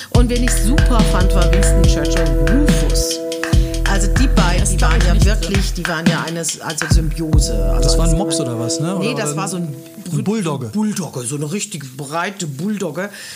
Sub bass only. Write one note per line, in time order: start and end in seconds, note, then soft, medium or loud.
0.15 0.77 E1 loud
0.78 1.33 F1 loud
1.32 1.83 G1 loud
1.84 2.46 E1 loud
2.47 2.99 F1 loud
3.53 4.15 E1 loud
4.16 4.71 F1 loud
4.70 5.20 G1 loud
6.91 7.03 E1 loud
7.33 8.14 E1 loud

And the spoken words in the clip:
Und wen ich super fand, war Winston Churchill und Rufus. Also die beiden, ist, die waren ja wirklich, die waren ja eines, also Symbiose. Also Das war ein alles Mops oder was, ne? Nee, Oder- das oder war so ein, ein Bulldogge. Bulldogge, so eine richtig breite Bulldogge.